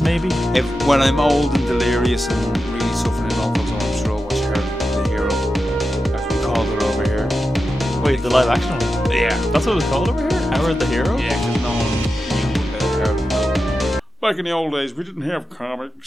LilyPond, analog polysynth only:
\new Staff \with { instrumentName = "Analog polysynth" } { \time 4/4 \key bes \mixolydian \tempo 4 = 120 r8 f'4~ f'16 c''16 bes'8. aes'16 bes'8. aes'16 | g'8. f'16 g'2 r4 | r8 g'4~ g'16 d''16 bes'8. aes'16 bes'8. aes'16 | g'8. f'16 g'2 r4 |
r8 f'4~ f'16 c''16 bes'8. aes'16 g'8. f'16 | ees'2. r4 | \key c \dorian r4. <f' a'>8 <ees' g'>8 <c'' ees''>8 <g' d''>8 <a' c''>8 | }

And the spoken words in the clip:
maybe. If when I'm old and delirious and really suffering in all folks home, I'm sure I'll watch Howard the Hero, as we called it over here. Wait, the live action one. Yeah, That's what it was called over here. Howard the Hero. yeah, because no one knew about Howard the Duck. Back in the old days, we didn't have comics.